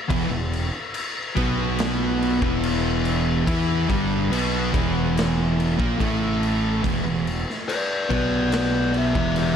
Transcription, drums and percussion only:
0.10 kick, crash
0.53 crash
0.94 crash
1.37 kick, crash
1.79 snare, crash
2.22 crash
2.42 kick
2.63 crash
3.05 crash
3.47 kick, crash
3.90 kick, crash
4.33 crash
4.74 kick, crash
5.17 snare, crash
5.60 crash
5.80 kick
6.00 kick, crash
6.43 crash
6.84 kick, crash
7.27 crash
7.50 snare
7.69 crash
8.11 kick, crash
8.52 snare, crash
8.94 crash
9.15 kick
9.36 crash

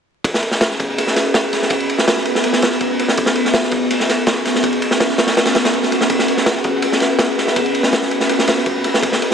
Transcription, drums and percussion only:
0.24 kick, ride
0.34 snare
0.43 ride
0.51 snare
0.61 snare, ride
0.71 snare
0.80 kick, ride
0.98 ride
1.07 snare
1.16 snare, ride
1.34 snare, ride
1.53 snare, ride
1.63 snare
1.70 kick, ride
1.80 ride
1.90 ride
1.98 snare
2.08 snare, ride
2.17 snare
2.25 ride
2.35 snare
2.44 ride
2.53 snare
2.62 snare, ride
2.71 snare
2.81 kick, ride
2.99 ride
3.08 snare
3.17 kick, ride
3.26 snare
3.36 ride
3.45 snare
3.54 snare, ride
3.64 snare
3.71 kick, ride
3.91 ride
4.00 snare
4.09 snare, ride
4.27 snare, ride
4.45 snare, ride
4.55 snare
4.63 kick, ride
4.73 ride
4.82 ride
4.91 snare
5.00 snare, ride
5.10 snare
5.18 snare, ride
5.27 snare, ride
5.37 snare, ride
5.45 snare, ride
5.55 snare, ride
5.65 snare, ride
5.74 ride
5.83 snare
5.92 ride
6.01 snare
6.10 kick, ride
6.19 snare
6.28 ride
6.37 snare
6.46 snare, ride
6.55 snare
6.64 kick, ride
6.82 ride
6.92 snare
7.00 snare, ride
7.19 snare, ride
7.38 snare, ride
7.47 snare
7.56 kick, ride
7.66 ride
7.75 ride
7.83 snare
7.93 snare, ride
8.02 snare
8.11 ride
8.20 snare
8.29 ride
8.39 snare
8.47 snare, ride
8.57 snare
8.66 kick, ride
8.84 ride
8.94 snare
9.03 kick, ride
9.12 snare
9.22 ride

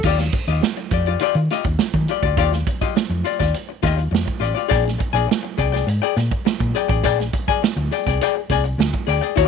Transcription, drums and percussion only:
0.03 kick, crash
0.19 snare, closed hi-hat
0.32 kick, closed hi-hat
0.47 closed hi-hat
0.63 snare
0.76 closed hi-hat
0.91 kick, closed hi-hat
1.06 closed hi-hat
1.19 closed hi-hat
1.34 closed hi-hat
1.50 snare, closed hi-hat
1.64 kick, closed hi-hat
1.79 snare
1.94 kick, closed hi-hat
2.08 closed hi-hat
2.23 kick, closed hi-hat
2.37 kick, closed hi-hat
2.53 snare, closed hi-hat
2.67 kick, closed hi-hat
2.81 kick, closed hi-hat
2.97 snare
3.10 closed hi-hat
3.25 closed hi-hat
3.40 kick, snare, closed hi-hat
3.54 closed hi-hat
3.83 kick, snare, closed hi-hat
3.99 closed hi-hat
4.15 snare
4.28 kick, closed hi-hat
4.44 closed hi-hat
4.58 closed hi-hat
4.71 kick, closed hi-hat
4.87 snare, closed hi-hat
5.00 kick, closed hi-hat
5.16 closed hi-hat
5.31 snare
5.44 closed hi-hat
5.58 kick, closed hi-hat
5.74 snare, closed hi-hat
5.88 closed hi-hat
6.03 closed hi-hat
6.17 snare, closed hi-hat
6.31 kick, closed hi-hat
6.46 snare
6.60 kick, closed hi-hat
6.75 closed hi-hat
6.89 kick, closed hi-hat
7.04 kick, closed hi-hat
7.20 snare, closed hi-hat
7.33 kick, closed hi-hat
7.48 kick, closed hi-hat
7.64 snare
7.77 closed hi-hat
7.92 closed hi-hat
8.06 kick, snare, closed hi-hat
8.21 closed hi-hat
8.50 kick, snare, closed hi-hat
8.65 closed hi-hat
8.80 snare
8.94 kick, closed hi-hat
9.09 open hi-hat
9.23 closed hi-hat
9.37 kick, closed hi-hat

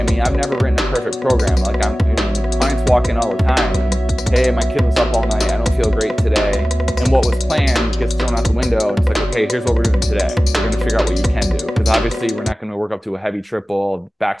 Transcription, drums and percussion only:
0.08 kick, cross-stick, closed hi-hat
0.25 kick, closed hi-hat
0.35 cross-stick
0.43 closed hi-hat
0.52 cross-stick
0.55 cross-stick
0.58 kick, cross-stick
0.78 cross-stick, snare, closed hi-hat
0.95 cross-stick, closed hi-hat
1.13 closed hi-hat
1.22 cross-stick
1.30 kick, closed hi-hat
1.39 cross-stick, tambourine
1.47 kick, closed hi-hat
1.57 cross-stick, tambourine
1.65 closed hi-hat
1.74 cross-stick
1.83 closed hi-hat
2.00 kick, cross-stick
2.18 cross-stick, snare, closed hi-hat
2.35 closed hi-hat
2.44 cross-stick
2.52 closed hi-hat
2.62 cross-stick, snare, tambourine
2.70 closed hi-hat
2.87 kick, cross-stick, closed hi-hat
3.04 kick, cross-stick, closed hi-hat
3.22 closed hi-hat
3.31 cross-stick
3.39 kick
3.49 cross-stick
3.57 snare, closed hi-hat
3.74 cross-stick, closed hi-hat
3.92 cross-stick, closed hi-hat
4.09 kick, closed hi-hat
4.18 cross-stick, tambourine
4.26 kick, closed hi-hat
4.36 cross-stick, tambourine
4.44 closed hi-hat
4.62 cross-stick, closed hi-hat
4.79 kick, cross-stick
4.96 snare
5.06 cross-stick
5.14 closed hi-hat
5.23 cross-stick
5.31 closed hi-hat
5.40 snare, tambourine
5.49 cross-stick, closed hi-hat
5.66 kick, cross-stick, closed hi-hat
5.83 kick, closed hi-hat
5.93 cross-stick
6.01 closed hi-hat
6.10 cross-stick
6.18 kick, closed hi-hat
6.36 cross-stick, snare, closed hi-hat
6.53 cross-stick, closed hi-hat
6.59 cross-stick
6.65 cross-stick
6.71 cross-stick, closed hi-hat
6.80 cross-stick
6.88 kick, cross-stick, closed hi-hat
6.97 cross-stick, tambourine
7.05 kick, closed hi-hat
7.15 cross-stick
7.23 kick, closed hi-hat, tambourine
7.32 cross-stick
7.41 closed hi-hat
7.50 tambourine
7.58 kick, cross-stick
7.67 tambourine
7.76 cross-stick, snare, closed hi-hat
7.93 closed hi-hat
8.02 cross-stick
8.11 closed hi-hat
8.20 cross-stick, snare
8.28 closed hi-hat
8.37 tambourine
8.45 kick, cross-stick, closed hi-hat
8.62 kick, cross-stick, tambourine
8.80 closed hi-hat
8.89 cross-stick
8.97 kick
9.07 cross-stick
9.15 snare, closed hi-hat
9.32 cross-stick, closed hi-hat
9.50 cross-stick, closed hi-hat
9.67 kick, closed hi-hat
9.76 cross-stick
9.84 kick, closed hi-hat
9.94 cross-stick
10.02 kick, closed hi-hat, tambourine
10.20 cross-stick, closed hi-hat
10.29 tambourine
10.37 kick, cross-stick
10.46 tambourine
10.55 snare, closed hi-hat
10.64 cross-stick
10.72 closed hi-hat
10.81 cross-stick
10.90 closed hi-hat
10.99 snare
11.07 cross-stick, closed hi-hat
11.16 tambourine
11.24 kick, cross-stick, closed hi-hat
11.41 kick, closed hi-hat, tambourine
11.51 cross-stick
11.59 closed hi-hat
11.68 cross-stick
11.76 kick
11.86 tambourine
11.94 cross-stick, snare, closed hi-hat
12.11 cross-stick, closed hi-hat
12.14 cross-stick
12.17 cross-stick
12.21 cross-stick
12.23 cross-stick
12.26 cross-stick, closed hi-hat
12.38 cross-stick
12.46 kick, closed hi-hat

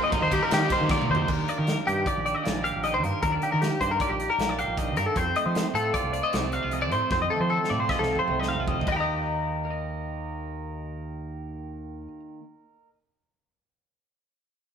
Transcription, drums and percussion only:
0.12 kick, ride
0.32 kick, ride
0.51 snare, ride
0.70 kick, snare, ride
0.89 kick, snare
1.02 mid tom
1.15 floor tom
1.28 kick, crash
1.48 closed hi-hat
1.67 snare, closed hi-hat
1.88 closed hi-hat
2.06 kick, closed hi-hat
2.26 closed hi-hat
2.45 snare, closed hi-hat
2.65 closed hi-hat
2.84 closed hi-hat
3.04 closed hi-hat
3.23 kick, closed hi-hat
3.42 closed hi-hat
3.62 snare, closed hi-hat
3.81 kick, closed hi-hat
4.00 kick, closed hi-hat
4.20 closed hi-hat
4.39 snare, closed hi-hat
4.59 closed hi-hat
4.78 kick, closed hi-hat
4.97 closed hi-hat
5.16 kick, closed hi-hat
5.36 closed hi-hat
5.55 snare, closed hi-hat
5.75 closed hi-hat
5.94 kick, closed hi-hat
6.14 closed hi-hat
6.33 snare, closed hi-hat
6.52 closed hi-hat
6.71 closed hi-hat
6.92 closed hi-hat
7.11 kick, snare
7.23 high tom
7.36 high tom
7.50 high tom
7.64 snare
7.77 mid tom
7.89 kick, snare
8.03 snare
8.15 mid tom
8.28 mid tom
8.43 snare
8.55 floor tom
8.68 kick, floor tom
8.81 floor tom
8.87 kick, crash

